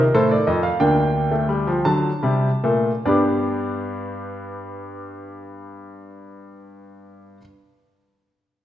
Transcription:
Already playing: D#3
0.00 A#4
0.15 A2 A4 C5
0.31 D5
0.47 F2 D#5
0.63 F5
0.80 D2 A#3 D4 G5
1.31 A3
1.49 G3
1.67 F3
1.85 D3 F#3 A5
2.23 C3 G3
2.64 A#2 A3
3.06 G2 G3 B3 D4 G4 D5

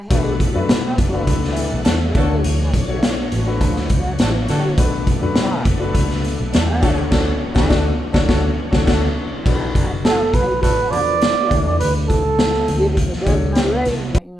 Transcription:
0.10 B1 B2 A3 B3 D4 F#4 A4 B4, kick, closed hi-hat
0.40 kick, closed hi-hat
0.54 F#2 D4 F#4 A4 B4
0.69 B2, snare, closed hi-hat
0.98 F#1, kick, closed hi-hat
1.12 D4 F#4 A4 B4
1.27 C#2, kick, closed hi-hat
1.43 snare
1.56 closed hi-hat
1.72 B1
1.85 E2 A3 D4 F#4 A4, snare, closed hi-hat
2.15 D2 D3 F#3 A3 D4 F#4 A4 C#5, kick, closed hi-hat
2.44 D2, closed hi-hat
2.74 B1, kick, closed hi-hat
2.87 D4 F#4 A4 C#5
3.03 snare, closed hi-hat
3.32 A1, closed hi-hat
3.46 D4 F#4 A4 B4
3.61 D2, kick, closed hi-hat
3.76 snare
3.89 C#2, kick, closed hi-hat
4.19 A1 A3 D4 F#4 A4, snare, closed hi-hat
4.48 D3 A3 D4 F#4 A4, snare, closed hi-hat
4.77 B1 B2 A3 B3 D4 F#4 A4 B4, kick, closed hi-hat
5.07 kick, closed hi-hat
5.21 F#2 D4 F#4 A4 B4
5.36 B2, snare, closed hi-hat
5.65 F#1, kick, closed hi-hat
5.80 D4 F#4 A4 B4
5.95 C#2, kick, closed hi-hat
6.10 snare
6.24 closed hi-hat
6.40 B1
6.53 E2 A3 D4 F#4 A4, snare, closed hi-hat
6.81 D2 D3 F#3 A3 C#4 D4 F#4 A4 C#5, kick, snare, closed hi-hat
7.10 D2 D3 A3 D4 F#4 A4 C#5, kick, snare, crash
7.54 D2 A3 D4 F#4 A4, kick, snare
7.69 D2 A3 D4 F#4 A4, kick, snare
8.13 D2 A3 D4 F#4 A4 C#5, kick, snare
8.27 D2 A3 D4 F#4 A4 C#5, kick, snare
8.71 D2 A3 D4 F#4 A4 C#5, kick, snare
8.86 D2 A3 D4 F#4 A4 C#5, kick, snare, crash
9.45 B1 B2 D4 F#4 A4 B4, kick, crash
9.74 F#1 A3 D4 F#4 A4, kick, closed hi-hat
10.05 A4, snare, closed hi-hat
10.34 B1 B4, kick, closed hi-hat
10.62 A1 A3 D4 F#4 A4 B4, kick, closed hi-hat
10.91 E2 D4 F#4 A4 B4 D5, closed hi-hat
11.21 snare, closed hi-hat
11.49 D2 D3 D4 F#4 A4 C#5, kick, closed hi-hat
11.66 E2
11.80 D2 B4, closed hi-hat
12.09 A4, kick, closed hi-hat
12.25 C#2
12.39 snare, closed hi-hat
12.54 snare
12.68 D2, closed hi-hat
12.97 kick, closed hi-hat
13.13 snare
13.26 D2 D4 F#4 A4 C#5, kick, closed hi-hat
13.42 C#2
13.55 snare, closed hi-hat
13.85 C2, snare, closed hi-hat
14.14 B1 B2 D4 F#4 A4, kick, closed hi-hat

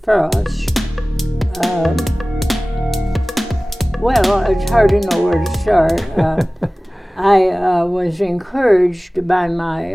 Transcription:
0.32 D#1 D#4, kick, closed hi-hat
0.38 A#4
0.46 cross-stick
0.68 kick, closed hi-hat
0.76 snare, closed hi-hat
0.98 cross-stick
1.13 F5
1.19 closed hi-hat
1.32 F#5
1.41 kick
1.55 closed hi-hat
1.63 snare, closed hi-hat
1.85 D#2, cross-stick
1.99 cross-stick, closed hi-hat
2.07 D#1, kick, closed hi-hat
2.20 cross-stick
2.42 kick, closed hi-hat
2.50 snare, closed hi-hat
2.94 closed hi-hat
3.15 kick, cross-stick
3.29 cross-stick, closed hi-hat
3.37 snare, closed hi-hat
3.51 kick
3.72 closed hi-hat
3.81 D#1 F#4, kick, closed hi-hat
3.94 cross-stick
4.01 C#5
4.07 G#5
4.16 kick, closed hi-hat
4.24 snare, closed hi-hat
4.46 cross-stick
4.67 closed hi-hat
4.85 A#5
4.89 kick
5.03 closed hi-hat
5.11 snare, closed hi-hat
5.33 D#2, cross-stick
5.46 cross-stick, closed hi-hat
5.54 D#1, kick, closed hi-hat
5.68 cross-stick
5.89 kick, closed hi-hat
5.98 snare, closed hi-hat
6.41 closed hi-hat
6.63 G#1, kick, cross-stick
6.76 cross-stick, closed hi-hat
6.85 snare, closed hi-hat
6.98 kick
7.06 C#2
7.20 closed hi-hat

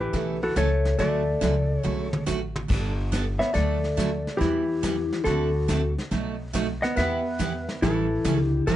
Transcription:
0.00 E3 G4 B4
0.13 B1 C#3 E3 A3 C#4 A4, brush sweep, kick, snare
0.43 E3 F#4 A4
0.56 C#2 C#3 E3 A3 C#4 A4 C#5, kick, snare, hi-hat pedal
0.85 snare
0.99 D2 D3 F#3 A3 C#4 F#4 A4 D5, brush sweep, kick, snare
1.41 C#2 D3 F#3 A3 C#4 F#4, kick, snare, hi-hat pedal
1.81 D3 F#3 G#3 A3 C#4 F#4 C#5, mid tom
1.85 B1
2.13 mid tom
2.26 A1 D3 F#3 A3 C#4 F#4, snare, hi-hat pedal
2.56 mid tom
2.68 G1 G3 B3 D4 A4, brush sweep, kick, snare, crash
3.12 G3 B3 D4 A4, kick, snare, hi-hat pedal
3.39 B3 C#5 E5, snare
3.54 D2 D3 F#3 A3 D4 F#4 A4 D5, brush sweep, kick, snare
3.84 snare
3.97 D3 F#3 A3 D4 F#4, kick, snare, hi-hat pedal
4.27 snare
4.37 E2 E3 G3 B3 E4 F#4 G4, kick
4.41 brush sweep, snare
4.83 E3 G3 B3 F#4, kick, snare, hi-hat pedal
5.13 snare
5.24 D2 D3 A3 C4 F#4 A4, brush sweep, kick, snare
5.68 D3 A3 C4 F#4 A4, kick, snare, hi-hat pedal
5.98 snare
6.11 B1 B2 F#3 A3 D#4 F#4, brush sweep, kick, snare
6.53 B2 F#3 A3 D#4 F#4, kick, snare, hi-hat pedal
6.82 B3 D#5 F#5, snare
6.96 E2 E3 B3 E4 G4 B4 E5, brush sweep, kick, snare
7.39 E3 B3 E4 G4, kick, snare, hi-hat pedal
7.69 snare
7.82 A1 E3 G3 C#4 E4 A4, brush sweep, kick, snare
8.24 C#2 E3 G3 C#4 E4 A4, kick, snare, hi-hat pedal
8.42 D3 G4
8.67 B1 E3 G3 C#4 E4 G4 A4 B4, brush sweep, kick, snare

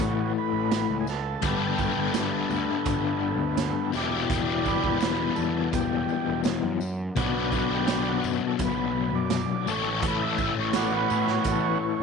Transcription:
Already playing: A2 E3 A3 B3 C#4 F#4 A4
0.00 A1, tambourine
0.38 B4
0.53 A1
0.71 snare, closed hi-hat, tambourine
0.90 C#2
1.00 G#4
1.07 A4, snare, tambourine
1.42 G1 G2 D3 G3 A3 B3 D4 G4, kick, closed hi-hat, tambourine
1.46 B3 G4
1.79 kick, tambourine
1.98 G1
2.14 snare, closed hi-hat, tambourine
2.50 D2, tambourine
2.86 G1, kick, closed hi-hat, tambourine
3.39 D2
3.57 snare, closed hi-hat, tambourine
3.92 E1 E2 B2 E3 G3 E4 G4, snare, tambourine
3.97 D4
4.30 E1, kick, closed hi-hat, tambourine
4.66 B4, kick, tambourine
4.84 E1, kick
5.00 snare, closed hi-hat, tambourine
5.36 E2 A4, tambourine
5.73 E1 G4, kick, closed hi-hat, tambourine
6.08 tambourine
6.28 E1
6.44 snare, closed hi-hat, tambourine
6.63 F#2
6.81 tambourine
7.16 B1 B2 F#3 B3 D4 F#4, kick, closed hi-hat, tambourine
7.52 F#4, kick, tambourine
7.70 B1
7.75 G4
7.88 snare, closed hi-hat, tambourine
8.08 F#4
8.24 F#2, tambourine
8.47 A4
8.59 B1, kick, closed hi-hat, tambourine
8.65 B4
9.15 F#2 D5
9.30 snare, closed hi-hat, tambourine
9.67 A1 A2 E3 A3 C#4 A4 C#5, tambourine
10.03 A1, kick, closed hi-hat, tambourine
10.08 B4
10.22 E5
10.38 kick, tambourine
10.58 A1 C#5
10.73 B3 C#4 F#4, snare, closed hi-hat, tambourine
10.79 D5
10.97 B4
11.10 A2, tambourine
11.27 snare
11.31 C#5
11.44 A1, kick, closed hi-hat, tambourine
11.51 A4
11.64 C#5

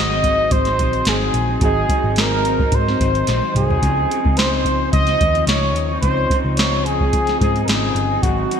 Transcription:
Already playing: G#1 G#2 D#3 F#3 C4 F#4 G#4 D#5
0.00 D#4
0.23 D#3 F#3 C4 D#4, kick, closed hi-hat
0.51 G#1 C5, kick, closed hi-hat
0.65 F#3 C4 D#4, snare, closed hi-hat
0.79 A#1 D#3 F#3 C4 D#4, kick, closed hi-hat
0.93 closed hi-hat
1.05 G#1 G#2 D#3 F#3 C4 D#4 G#4, snare, closed hi-hat
1.34 A#1, closed hi-hat
1.48 F#3 C4 D#4
1.60 G#1 G#2 D#3 F#3 C4 D#4 F#4 G#4, kick, closed hi-hat
1.64 G#4 D#5
1.89 D#3 F#3 C4 D#4, kick, closed hi-hat
2.04 G#1 F#3 C4 D#4
2.16 G#2 D#3 F#3 C4 D#4, snare, closed hi-hat
2.20 A#4
2.45 D#3 F#3 C4 D#4, closed hi-hat
2.59 F#3 C4 D#4, kick
2.72 G#2 C5, kick, closed hi-hat
2.88 F#3 C4 D#4, snare
2.99 G#1 D#3 F#3 C4 D#4, kick, closed hi-hat
3.15 closed hi-hat
3.27 A#1 G#2 D#3 F#3 C4 D#4, snare, closed hi-hat
3.55 C2 G#4, closed hi-hat, mid tom
3.71 F#3 C4 D#4, floor tom
3.82 C#2 C#3 F3 C4 D#4, kick, closed hi-hat
4.10 C#3 F3 C4 D#4, closed hi-hat
4.25 C#2 F3 C4 D#4, kick
4.37 C#3 F3 C4 D#4 C5, snare, closed hi-hat
4.65 C#3 F3 C4 D#4, kick, closed hi-hat
4.92 C#2 D#5, kick, closed hi-hat
5.07 C4 D#4, snare, closed hi-hat
5.11 F3
5.21 D#2 C#3 F3 C4 D#4, kick, closed hi-hat
5.35 F3 C4 D#4, closed hi-hat
5.47 C#2 C#3 F3 D#4 C#5, snare, closed hi-hat
5.74 D#2, closed hi-hat
5.91 F3 C4 D#4
6.01 C#2 C#3 F3 C4 D#4 C5, kick, closed hi-hat
6.30 C#3 F3 C4 D#4, kick, closed hi-hat
6.44 C#2 F3 C4 D#4
6.56 C#3 F3 C4 D#4 C#5, snare, closed hi-hat
6.85 C#3 F3 C4 D#4 G#4, closed hi-hat
7.01 F3 C4 D#4, kick
7.13 kick, closed hi-hat
7.27 F3 C4 D#4, snare, closed hi-hat
7.40 G#2 C#3 F3 C4 D#4 G#4, kick, closed hi-hat
7.55 F3 C4 D#4, closed hi-hat
7.64 G#1 C#3 G#4 A#4, closed hi-hat
7.69 F3 C4 D#4, snare
7.95 G1, closed hi-hat
8.11 F3 C4 D#4
8.23 G#1 G#2 D#3 F#3 C4 D#4 F#4, kick, closed hi-hat
8.51 D#3 F#3 C4 D#4, closed hi-hat

